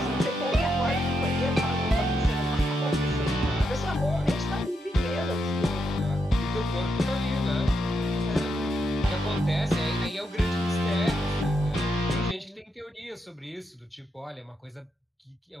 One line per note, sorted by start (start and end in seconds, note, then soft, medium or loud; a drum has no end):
0.00 0.17 C2 loud
0.00 0.18 G3 medium
0.00 0.55 G3 medium
0.00 0.18 B3 medium
0.00 0.55 B3 medium
0.00 0.19 D4 medium
0.00 0.21 D4 medium
0.00 0.51 D4 medium
0.00 0.51 G4 medium
0.00 0.55 G4 medium
0.00 0.18 B4 medium
0.00 0.51 B4 medium
0.00 0.17 G5 loud
0.00 snare soft
0.20 0.52 G3 medium
0.20 0.53 B3 loud
0.20 0.52 D4 medium
0.20 0.53 B4 medium
0.20 snare loud
0.20 open hi-hat medium
0.54 1.86 F1 medium
0.54 1.54 F3 medium
0.54 2.23 F3 medium
0.54 1.54 A3 loud
0.54 1.54 C4 loud
0.54 1.55 F4 loud
0.54 2.23 G4 medium
0.54 2.23 A4 medium
0.54 1.55 A4 loud
0.54 0.86 F5 loud
0.54 kick loud
0.54 open hi-hat medium
0.88 1.22 F3 medium
0.88 1.52 G5 loud
0.88 open hi-hat medium
1.23 2.25 F3 medium
1.23 open hi-hat medium
1.56 2.22 F3 medium
1.56 2.23 A3 medium
1.56 2.23 C4 medium
1.56 2.23 F4 medium
1.56 2.23 A4 medium
1.56 1.91 G5 loud
1.56 snare loud
1.56 open hi-hat medium
1.91 2.22 C2 medium
1.91 2.25 G4 medium
1.91 3.23 F#5 medium
1.91 kick medium
1.91 open hi-hat medium
2.24 2.55 D2 loud
2.24 3.24 D3 medium
2.24 3.59 D4 medium
2.24 3.24 D4 medium
2.24 3.59 F#4 medium
2.24 3.25 F#4 loud
2.24 3.59 A4 medium
2.24 3.25 A4 loud
2.24 kick loud
2.24 open hi-hat medium
2.43 snare soft
2.59 2.89 D3 loud
2.59 3.61 D3 medium
2.59 kick medium
2.59 open hi-hat medium
2.92 3.08 D2 medium
2.92 3.60 D4 medium
2.92 snare medium
2.92 open hi-hat medium
3.10 3.25 C2 medium
3.26 3.42 B1 medium
3.26 3.59 D3 medium
3.26 3.59 D4 medium
3.26 3.58 F#4 medium
3.26 3.58 A4 medium
3.26 snare medium
3.43 3.59 A1 medium
3.43 floor tom medium
3.60 3.92 G1 medium
3.60 3.93 G2 medium
3.60 3.93 D3 medium
3.60 3.93 G3 medium
3.60 4.95 D4 medium
3.60 4.95 G4 medium
3.60 4.95 B5 medium
3.60 kick loud
3.60 open hi-hat medium
3.94 4.26 G1 medium
3.94 4.21 G2 medium
3.94 4.21 D3 medium
3.94 open hi-hat medium
4.27 4.60 A#1 medium
4.27 4.61 A#2 medium
4.27 4.61 F3 medium
4.27 4.61 A#3 loud
4.27 snare loud
4.27 open hi-hat medium
4.61 muted overdriven electric guitar stroke soft
4.61 muted picked electric bass stroke soft
4.61 open hi-hat medium
4.95 5.60 F2 medium
4.95 5.62 F3 loud
4.95 5.63 C4 loud
4.95 5.63 C4 medium
4.95 5.63 F4 loud
4.95 5.63 F4 medium
4.95 5.63 C5 medium
4.95 kick medium
4.95 open hi-hat medium
5.30 open hi-hat medium
5.62 5.95 G1 medium
5.62 5.96 G2 medium
5.62 5.96 D3 loud
5.62 5.97 G3 loud
5.62 6.31 D4 medium
5.62 6.30 G4 medium
5.62 6.31 B4 medium
5.62 snare loud
5.62 open hi-hat medium
5.97 6.29 G1 medium
5.97 6.25 G2 medium
5.97 6.25 D3 medium
5.97 open hi-hat medium
6.31 6.96 A#1 medium
6.31 6.98 A#2 loud
6.31 6.99 F3 medium
6.31 6.99 A#3 medium
6.31 6.99 A#3 loud
6.31 6.99 F4 medium
6.31 6.99 A#4 medium
6.31 kick loud
6.31 open hi-hat medium
6.66 open hi-hat medium
7.00 7.64 C2 medium
7.00 7.66 C3 medium
7.00 7.67 G3 loud
7.00 7.67 C4 medium
7.00 7.67 C4 loud
7.00 7.67 G4 medium
7.00 7.67 C5 medium
7.00 snare loud
7.00 open hi-hat medium
7.34 open hi-hat medium
7.67 8.31 A#1 medium
7.67 8.34 A#2 loud
7.67 8.34 F3 loud
7.67 8.35 A#3 medium
7.67 8.35 F4 medium
7.67 8.35 A#4 medium
7.67 kick loud
7.67 open hi-hat medium
8.02 open hi-hat medium
8.19 snare soft
8.35 8.99 D2 loud
8.35 9.02 D3 loud
8.35 9.02 A3 loud
8.35 9.02 A3 medium
8.35 9.02 D4 medium
8.35 9.02 D4 loud
8.35 9.02 A4 medium
8.35 snare loud
8.35 open hi-hat medium
8.70 open hi-hat medium
9.03 9.35 G1 loud
9.03 9.35 G2 loud
9.03 9.36 D3 loud
9.03 9.36 G3 loud
9.03 10.38 D4 medium
9.03 10.38 G4 medium
9.03 10.38 B5 medium
9.03 kick loud
9.03 open hi-hat medium
9.37 9.69 G1 medium
9.37 9.64 G2 medium
9.37 9.64 D3 medium
9.37 open hi-hat medium
9.71 10.03 A#1 medium
9.71 10.04 A#2 loud
9.71 10.04 F3 loud
9.71 10.04 A#3 loud
9.71 snare loud
9.71 open hi-hat medium
10.04 muted overdriven electric guitar stroke medium
10.04 muted picked electric bass stroke soft
10.04 open hi-hat medium
10.38 11.03 F2 medium
10.38 11.05 F3 loud
10.38 11.06 C4 medium
10.38 11.06 C4 loud
10.38 11.06 F4 medium
10.38 11.06 F4 loud
10.38 11.06 C5 medium
10.38 kick loud
10.38 open hi-hat medium
10.73 open hi-hat medium
10.91 snare soft
11.06 11.39 G1 loud
11.06 11.39 G2 medium
11.06 11.39 D3 loud
11.06 11.40 G3 loud
11.06 11.74 D4 medium
11.06 11.73 G4 medium
11.06 11.74 B4 medium
11.06 snare loud
11.06 open hi-hat medium
11.40 11.73 G1 medium
11.40 11.67 G2 medium
11.40 11.68 D3 medium
11.40 open hi-hat medium
11.74 12.31 A#1 loud
11.74 12.31 A#2 medium
11.74 12.31 F3 loud
11.74 12.31 A#3 medium
11.74 12.31 F4 medium
11.74 12.31 A#4 medium
11.74 snare medium
12.10 snare medium